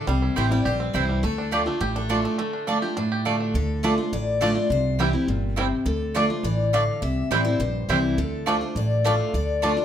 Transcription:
0.07 upright bass C2, steel-string acoustic guitar C3 C5, five-string banjo G3
0.22 five-string banjo E4
0.36 upright bass A1, steel-string acoustic guitar E3 G3 C4 E4 C5, mandolin C4 E4 C5 G5, five-string banjo G4
0.51 five-string banjo G3, steel-string acoustic guitar C4 E4 D5
0.65 upright bass A#1, steel-string acoustic guitar G2 C5, five-string banjo G4
0.80 five-string banjo C4
0.93 upright bass C2, steel-string acoustic guitar E3 G3 C4 E4 C5, mandolin C4 E4 C5 G5, five-string banjo E4
1.09 five-string banjo G3
1.23 upright bass D2, steel-string acoustic guitar D3 A4, five-string banjo A3
1.38 five-string banjo D4
1.51 steel-string acoustic guitar D3 A3 D4 F4, mandolin A3 F4 D5 A5, five-string banjo G4
1.66 five-string banjo A3, steel-string acoustic guitar D4 F4
1.80 upright bass A1, steel-string acoustic guitar A2 G4, five-string banjo G4
1.96 five-string banjo D4, steel-string acoustic guitar A4
2.09 steel-string acoustic guitar D3 A3 D4 F4 A4, mandolin A3 F4 D5 A5, five-string banjo D4
2.25 five-string banjo A3, steel-string acoustic guitar A4
2.38 steel-string acoustic guitar D3, five-string banjo A3
2.53 five-string banjo D4
2.67 steel-string acoustic guitar D3 A3 D4 F4, mandolin A3 F4 D5 A5, five-string banjo D4
2.82 steel-string acoustic guitar D4 F4, five-string banjo G4
2.97 steel-string acoustic guitar A2, five-string banjo D4
3.12 five-string banjo G4
3.25 steel-string acoustic guitar D3 A3 D4 F4, mandolin A3 F4 D5 A5, five-string banjo A3
3.40 five-string banjo D4
3.54 upright bass D2, steel-string acoustic guitar D3 A4
3.83 steel-string acoustic guitar D3 A3 D4 F4 C5, mandolin A3 F4 D5 A5, five-string banjo A3 D4
3.98 steel-string acoustic guitar D4 F4
4.12 upright bass A1, steel-string acoustic guitar A2 D5
4.41 steel-string acoustic guitar D3 A3 D4 F4 D5, mandolin A3 F4 D5 A5, five-string banjo A3 D4
4.55 steel-string acoustic guitar D4 F4
4.70 upright bass C2, steel-string acoustic guitar C3 C5
4.99 steel-string acoustic guitar E3 G3 C4 E4 G4, five-string banjo G3 C4 E4, mandolin C4 E4 C5 G5
5.13 steel-string acoustic guitar C4 E4
5.28 upright bass G1, steel-string acoustic guitar A#2
5.56 steel-string acoustic guitar C3, five-string banjo G3 C4 E4, mandolin C4 E4 C5 G5
5.85 upright bass D2, steel-string acoustic guitar D3 A4
6.15 steel-string acoustic guitar D3 A3 D4 F4 C5, mandolin A3 F4 D5 A5, five-string banjo A3 D4
6.30 steel-string acoustic guitar D4 F4
6.43 upright bass A1, steel-string acoustic guitar E3 D5
6.73 steel-string acoustic guitar D3 F5, mandolin A3 F4 D5 A5, five-string banjo A3 D4
7.02 upright bass C2, steel-string acoustic guitar C3 E5
7.31 upright bass A1, steel-string acoustic guitar E3 G3 C4 E4 D5, five-string banjo G3 C4 E4, mandolin C4 E4 C5 G5
7.45 steel-string acoustic guitar C4 E4 C5
7.60 upright bass A#1, steel-string acoustic guitar G2 C5
7.89 upright bass C2, steel-string acoustic guitar E3 G3 C4 E4, five-string banjo G3 C4 E4, mandolin C4 E4 C5 G5
8.18 upright bass D2, steel-string acoustic guitar D3 A4
8.46 steel-string acoustic guitar D3 A3 D4 F4 C5, mandolin A3 F4 D5 A5, five-string banjo A3 D4
8.61 steel-string acoustic guitar D4 F4
8.75 upright bass A1, steel-string acoustic guitar A2 D5
9.04 steel-string acoustic guitar D3 A3 D4 F4 F5, mandolin A3 F4 D5 A5, five-string banjo A3 D4
9.34 upright bass D2, steel-string acoustic guitar D3 D5
9.62 steel-string acoustic guitar D3 A3 D4 F4 D5, mandolin A3 F4 D5 A5, five-string banjo A3 D4
9.77 steel-string acoustic guitar D4 F4

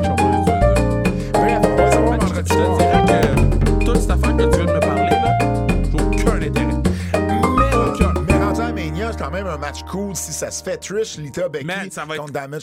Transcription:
Already playing: upright bass F2, grand piano D#3 A#3 D4
0.03 grand piano G5, high bongo, high conga, maracas
0.18 grand piano G3 G#3 D#4 G#5, high bongo, high conga, claves, maracas
0.32 grand piano G5, high conga, maracas
0.47 grand piano F5, high bongo, high conga, maracas
0.61 upright bass A#1, grand piano D5, high bongo, high conga, maracas
0.76 grand piano G#3 C4 D4, high bongo, high conga, claves, maracas
0.90 high bongo, high conga, maracas
1.04 upright bass F1, high bongo, low bongo, high conga, claves, maracas
1.20 high bongo, high conga, maracas
1.33 grand piano G3 G#3 D#4 G#4 D#5 F5 G#5, high bongo, high conga, maracas
1.49 high bongo, high conga, claves, maracas
1.63 grand piano D#4 G#4 C5 D#5, high bongo, high conga, maracas
1.77 upright bass C2, grand piano F4 G#4 C5 F5, high bongo, high conga, maracas
1.91 grand piano D#3 A#3 D4 D#4 A#4 C5 D#5, high bongo, high conga, claves, maracas
2.06 high conga, maracas
2.20 upright bass F2, high bongo, low bongo, high conga, maracas
2.36 high bongo, maracas
2.50 grand piano G3 G#3 D#4 A#4 A#5, high bongo, high conga, claves, maracas
2.65 high conga, maracas
2.79 grand piano F4 G#4 C5 F5, high bongo, high conga, maracas
2.93 upright bass A#1, grand piano G4 G5, high bongo, high conga, maracas
3.04 grand piano G#3, high conga
3.08 grand piano C4 D4 F4 A#4 D5 F5, high bongo, claves, maracas
3.22 upright bass G1, high bongo, low conga, maracas
3.33 upright bass F1, low conga
3.37 low bongo, claves, maracas
3.42 low conga
3.52 low bongo, low conga, maracas
3.61 low conga
3.65 grand piano G3 G#3 D#4, high bongo, high conga, maracas
3.80 high bongo, high conga, claves, maracas
3.95 high bongo, high conga, maracas
4.09 upright bass C2, high bongo, high conga, maracas
4.24 grand piano D#3 A#3 D4, high bongo, high conga, claves, maracas
4.38 grand piano A#4, high conga, maracas
4.52 upright bass F2, grand piano C5, high bongo, low bongo, high conga, maracas
4.67 grand piano D5, high bongo, maracas
4.82 grand piano G3 G#3 D#4 D#5, high bongo, high conga, claves, maracas
4.97 grand piano F5, high conga, maracas
5.11 grand piano G5, high bongo, high conga, maracas
5.25 upright bass A#1, grand piano F5, high bongo, high conga, maracas
5.39 grand piano G#3 C4 D4, high bongo, high conga, claves, maracas
5.55 high bongo, high conga, maracas
5.68 upright bass F1, high bongo, low bongo, high conga, claves, maracas
5.84 high bongo, high conga, maracas
5.98 grand piano G3 G#3 D#4, high bongo, high conga, maracas
6.13 high bongo, high conga, claves, maracas
6.27 high bongo, high conga, maracas
6.41 upright bass C2, high bongo, high conga, maracas
6.55 grand piano D#3 A#3 D4, high bongo, high conga, claves, maracas
6.71 high conga, maracas
6.84 upright bass F2, high bongo, low bongo, high conga, maracas
7.00 high bongo, maracas
7.13 grand piano G3 G#3 D#4 D#5, high bongo, high conga, claves, maracas
7.29 grand piano G5, high conga, maracas
7.43 grand piano C6, high bongo, high conga, maracas
7.57 upright bass A#1, grand piano D#6, high bongo, high conga, maracas
7.72 grand piano G#3 C4 D4 D6, high bongo, high conga, claves, maracas
7.86 upright bass D2, high bongo, high conga, maracas
8.00 upright bass D#2, low bongo, high conga, claves, maracas
8.16 low bongo, maracas
8.29 upright bass D#2, grand piano D#3 A#3 D4 D#4 F4 G4, low bongo, low conga, claves, maracas

